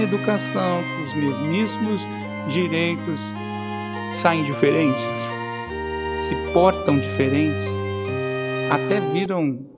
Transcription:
0.00 1.07 C3 medium
0.00 1.11 D#4 medium
0.00 0.76 D#5 loud
0.00 0.38 D#6 loud
0.36 0.48 F6 medium
0.46 0.57 D#6 medium
0.55 0.64 D6 medium
0.63 0.72 D#6 medium
0.71 1.08 C6 loud
0.75 1.12 C5 medium
1.09 4.48 G#2 medium
1.09 2.21 D#4 medium
1.09 1.33 A#4 medium
1.09 1.29 A#5 loud
1.28 1.50 D5 medium
1.28 1.46 D6 loud
1.44 1.67 C6 loud
1.49 1.70 C5 medium
1.66 1.89 A#4 medium
1.66 1.87 A#5 loud
1.85 2.26 G#4 medium
1.85 2.23 G#5 loud
2.22 2.62 D4 medium
2.22 2.98 C5 medium
2.22 2.97 C6 loud
2.61 3.00 C4 medium
2.98 3.37 D#4 medium
3.35 4.51 F4 medium
3.35 3.96 G#4 loud
3.35 3.95 G#5 loud
3.93 4.15 A#4 medium
3.93 4.13 A#5 loud
4.11 4.54 C5 loud
4.11 4.53 C6 loud
4.51 5.68 A#2 medium
4.51 5.71 F4 medium
4.51 5.32 D5 loud
4.51 5.31 D6 loud
5.29 5.69 A#4 loud
5.29 5.68 A#5 loud
5.68 6.85 D#2 medium
5.68 6.87 G4 medium
5.68 6.49 A#4 loud
5.68 6.46 A#5 loud
6.48 6.89 D5 loud
6.48 6.90 D6 loud
6.87 8.09 G2 medium
6.87 9.26 G4 medium
6.87 7.67 D#5 medium
6.87 7.68 D#6 loud
7.66 8.08 C5 loud
7.66 8.07 C6 loud
8.07 9.26 C3 medium
8.07 8.92 D#5 loud
8.07 8.91 D#6 loud
8.90 9.26 G4 medium
8.90 9.26 G5 loud

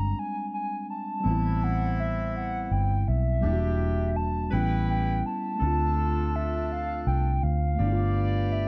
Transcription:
0.00 0.13 G1 medium
0.00 1.18 G3 medium
0.00 1.20 G#3 medium
0.00 1.22 C4 medium
0.00 1.24 D4 medium
0.00 0.21 A#5 medium
0.19 0.53 G#5 loud
0.54 0.87 G#5 medium
0.90 1.65 A5 medium
1.20 3.37 G3 medium
1.20 3.38 B3 medium
1.24 2.67 A1 loud
1.24 3.03 E3 medium
1.24 3.03 C4 medium
1.24 3.40 C4 medium
1.24 3.03 E4 medium
1.31 3.42 E4 medium
1.64 1.99 F#5 loud
2.00 2.33 E5 medium
2.36 2.66 F#5 loud
2.66 2.73 F#5 medium
2.71 3.04 G1 medium
2.71 3.07 G5 medium
3.08 3.46 B1 medium
3.08 4.18 E5 loud
3.41 4.49 E1 loud
3.41 4.49 G3 medium
3.41 4.52 A#3 medium
3.41 4.14 D4 medium
3.41 4.53 D4 medium
3.41 4.14 E4 medium
3.41 4.14 G4 medium
3.46 3.51 E4 medium
3.53 4.57 F#4 medium
4.16 4.52 A5 medium
4.50 5.21 A1 loud
4.50 5.60 G3 medium
4.50 5.61 B3 medium
4.50 5.62 C#4 medium
4.50 5.23 E4 medium
4.50 5.23 G4 medium
4.50 5.23 B4 medium
4.50 4.87 G5 loud
4.56 5.63 E4 medium
4.90 5.23 G5 medium
5.26 6.37 A5 loud
5.56 7.73 A3 medium
5.56 7.74 C4 medium
5.60 7.03 D2 loud
5.60 7.39 D4 medium
5.60 7.76 D4 medium
5.60 7.39 F4 medium
5.60 7.39 A4 medium
5.67 7.78 F4 medium
6.36 6.71 E5 loud
6.72 7.05 F5 loud
7.07 7.39 C2 medium
7.07 7.45 G5 medium
7.43 7.76 D2 medium
7.43 8.54 F5 loud
7.75 8.67 A3 medium
7.75 8.67 B3 medium
7.75 8.67 G4 medium
7.75 8.67 B4 medium
7.75 8.67 D5 medium
7.80 8.67 G1 loud
7.80 8.67 D4 medium
7.86 7.89 E4 medium
7.92 8.67 F4 medium
8.52 8.67 E5 loud

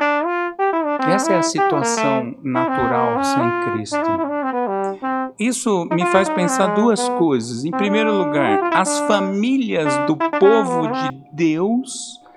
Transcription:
0.01 0.26 D4 loud
0.25 0.48 F4 loud
0.59 0.71 G4 loud
0.73 0.86 E4 loud
0.85 0.97 D4 loud
0.99 1.25 C4 loud
1.23 1.46 E4 loud
1.58 1.74 G4 loud
1.72 1.80 E4 loud
1.81 1.94 A#3 medium
1.97 2.18 A3 medium
2.55 2.70 E4 loud
2.68 2.93 C4 medium
2.91 3.18 A#3 medium
3.16 3.42 C#4 loud
3.41 3.75 F4 loud
3.92 4.04 D4 medium
4.02 4.16 E4 medium
4.18 4.25 E4 medium
4.24 4.30 C#4 medium
4.28 4.45 D4 medium
4.43 4.51 C4 medium
4.53 4.69 B3 medium
4.67 4.90 G3 medium
5.03 5.24 C4 medium
5.91 5.94 D#4 medium
6.01 6.22 F4 loud
6.25 6.41 D#4 medium
6.39 6.50 D4 medium
6.48 6.62 C4 medium
6.63 6.85 G#3 medium
6.97 7.20 B3 medium
7.72 7.85 C4 medium
7.86 8.37 D4 medium
8.36 8.48 E4 medium
8.46 8.60 G4 loud
8.62 8.69 F4 medium
8.71 8.77 E4 loud
8.86 9.30 D4 medium
9.85 10.06 D4 medium
10.20 10.26 E4 medium
10.33 10.36 D4 medium
10.42 10.69 C#4 medium
10.67 10.81 B3 medium
10.83 10.94 A3 medium
10.92 11.10 C4 medium

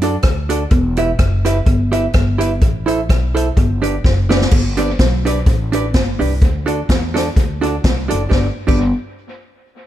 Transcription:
0.00 0.16 F#2 medium
0.00 0.14 D4 medium
0.00 0.15 F#4 medium
0.00 0.15 A4 loud
0.00 0.15 D5 loud
0.00 closed hi-hat medium
0.22 0.64 D2 medium
0.22 kick loud
0.22 cross-stick loud
0.22 closed hi-hat medium
0.49 0.62 D4 medium
0.49 0.62 F#4 medium
0.49 0.62 A4 medium
0.49 0.63 D5 medium
0.49 closed hi-hat loud
0.71 1.12 E1 loud
0.71 kick loud
0.71 closed hi-hat medium
0.97 1.10 E4 medium
0.97 1.10 G4 medium
0.97 1.10 B4 medium
0.97 1.10 E5 loud
0.97 closed hi-hat medium
1.19 1.59 F#1 loud
1.19 kick loud
1.19 cross-stick loud
1.19 closed hi-hat medium
1.45 1.57 E4 medium
1.45 1.57 G4 medium
1.45 1.58 B4 loud
1.45 1.58 E5 medium
1.45 cross-stick medium
1.45 closed hi-hat loud
1.66 2.07 G1 medium
1.66 muted hollow-body jazz guitar stroke soft
1.66 kick loud
1.66 closed hi-hat medium
1.92 2.04 E4 medium
1.92 2.04 G4 medium
1.92 2.05 B4 medium
1.92 2.05 E5 loud
1.92 closed hi-hat medium
2.13 2.62 G1 loud
2.13 kick loud
2.13 cross-stick loud
2.13 closed hi-hat medium
2.38 2.51 E4 medium
2.38 2.52 G4 medium
2.38 2.52 B4 medium
2.38 2.52 E5 medium
2.38 closed hi-hat loud
2.61 3.10 A1 loud
2.61 kick loud
2.61 closed hi-hat medium
2.86 2.99 E4 medium
2.86 2.99 A4 medium
2.86 3.00 C5 medium
2.86 3.00 E5 loud
2.86 closed hi-hat medium
3.09 3.50 B1 medium
3.09 kick loud
3.09 cross-stick loud
3.09 closed hi-hat medium
3.35 3.47 E4 medium
3.35 3.47 A4 medium
3.35 3.48 C5 medium
3.35 3.48 E5 medium
3.35 closed hi-hat medium
3.57 3.97 G1 loud
3.57 muted hollow-body jazz guitar stroke soft
3.57 kick loud
3.57 closed hi-hat medium
3.82 3.94 D4 medium
3.82 3.95 G4 medium
3.82 3.95 B4 medium
3.82 3.95 D5 loud
3.82 closed hi-hat medium
4.04 4.45 F#1 loud
4.04 kick loud
4.04 snare medium
4.29 4.42 D4 medium
4.29 4.42 G4 medium
4.29 4.42 B4 loud
4.29 4.42 D5 loud
4.29 snare medium
4.41 snare medium
4.51 4.92 G1 loud
4.51 kick loud
4.51 crash loud
4.77 4.90 D4 medium
4.77 4.90 G4 medium
4.77 4.90 B4 loud
4.77 4.90 D5 loud
4.77 closed hi-hat medium
4.99 5.39 B1 loud
4.99 kick loud
4.99 snare loud
4.99 closed hi-hat medium
5.25 5.37 D4 medium
5.25 5.38 G4 medium
5.25 5.38 B4 loud
5.25 5.38 D5 loud
5.25 closed hi-hat loud
5.46 5.94 A1 loud
5.46 kick loud
5.46 closed hi-hat medium
5.72 5.85 D4 medium
5.72 5.85 G4 medium
5.72 5.86 B4 medium
5.72 5.86 D5 medium
5.72 closed hi-hat medium
5.94 6.16 G1 medium
5.94 kick loud
5.94 snare loud
5.94 closed hi-hat medium
6.19 6.38 C2 medium
6.19 6.32 D4 medium
6.19 6.32 G4 medium
6.19 6.32 B4 medium
6.19 6.33 D5 medium
6.19 open hi-hat medium
6.41 6.82 D2 loud
6.41 kick loud
6.41 closed hi-hat medium
6.66 6.79 D4 medium
6.66 6.79 F#4 medium
6.66 6.79 A4 medium
6.66 6.80 D5 medium
6.66 closed hi-hat medium
6.89 7.30 E2 medium
6.89 kick loud
6.89 snare loud
6.89 closed hi-hat medium
7.14 7.27 D4 medium
7.14 7.27 F#4 medium
7.14 7.27 A4 medium
7.14 7.27 D5 medium
7.14 snare medium
7.14 closed hi-hat loud
7.36 7.77 D2 medium
7.36 kick loud
7.36 closed hi-hat medium
7.61 7.74 D4 medium
7.61 7.74 F#4 loud
7.61 7.75 A4 loud
7.61 7.75 D5 medium
7.61 closed hi-hat medium
7.84 8.06 C2 medium
7.84 kick loud
7.84 snare loud
7.84 closed hi-hat medium
8.08 8.29 F#1 medium
8.08 8.21 D4 medium
8.08 8.22 F#4 medium
8.08 8.22 A4 medium
8.08 8.22 D5 medium
8.08 closed hi-hat loud
8.29 8.46 G1 medium
8.29 8.46 D4 medium
8.29 8.46 G4 medium
8.29 8.47 B4 medium
8.29 8.47 D5 medium
8.29 kick loud
8.29 snare medium
8.67 8.90 G1 loud
8.67 8.81 D4 medium
8.67 8.81 G4 medium
8.67 8.81 B4 medium
8.67 8.81 D5 medium
8.67 kick loud
8.67 crash medium

